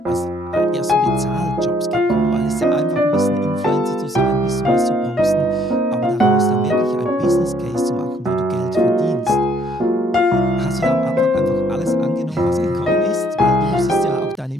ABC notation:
X:1
M:4/4
L:1/8
Q:"Swing" 1/4=117
K:Fm
V:1 name="Upright piano"
z2 e [Aa]3 z [Ff]- | [Ff]2 [Ee] [=D=d]3 [=A=a]2 | [Gg]2 [Ff]2 [Ee]3 [Ff] | [_G_g]2 [Ee] [Dd]3 z2 |
z2 [Ee]2 [Aa]2 z [Ff]- | [Ff]2 [=E=e] [Cc]4 z | z2 [Ee]2 [Aa] [Ff] [Gg]2 |]
V:2 name="Upright piano" clef=bass
F,,2 [F,A,E] z C,,2 [F,A,E] z | =D,,2 [F,C=D] z [G,,=B,]2 [G,B,F] z | C,,2 [B,CE] z G,,,2 [B,CE] z | [A,,A,]2 [A,_C_G] z [D,,F,]2 [CDF] z |
_G,,2 [_G,A,B,F] z D,,2 [G,A,B,F] z | C,,2 [=E,B,C] z G,,,2 [E,B,C] z | [F,,F,]2 [F,A,] z C,,2 [F,A,E] z |]